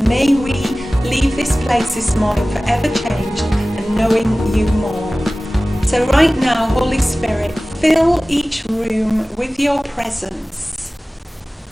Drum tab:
HH |x-x-x-x-x-x-x-x-|x-x-x-x-x-x-x-x-|x-x-x-x-x-x-x-x-|x-x-x-x-x-x-x-o-|
CP |----x-------x---|----x-------x---|----x-------x---|----x-------x---|
SD |----o-------o---|----o-------o---|----o-------o---|----o-------o---|
BD |o-----o-o-o---o-|o-------o------o|o-----o-o-o---o-|o-------o------o|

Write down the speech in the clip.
May we leave this place this morning forever changed and knowing you more. So, right now, Holy Spirit, fill each room with your presence.